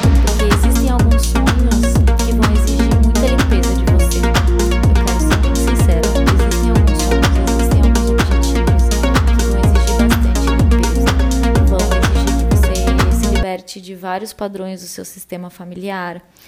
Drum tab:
HH |xxoxxxoxxxoxxxox|xxoxxxoxxxoxxxox|xxoxxxoxxxoxxxox|xxoxxxoxxxoxxxox|
CP |----x-------x---|----x-------x---|----x-------x---|----x-------x---|
SD |--r--r--r--r--r-|-r--r--r--r--r--|r--r--r--r--r--r|--r--r--r--r--r-|
BD |o---o---o---o---|o---o---o---o---|o---o---o---o---|o---o---o---o---|

HH |xxoxxxoxxxoxxxox|xxoxxxoxxxoxxxox|xxoxxxoxxxoxxxox|
CP |----x-------x---|----x-------x---|----x-------x---|
SD |--r--r--r--r--r-|-r--r--r--r--r--|r--r--r--r--r--r|
BD |o---o---o---o---|o---o---o---o---|o---o---o---o---|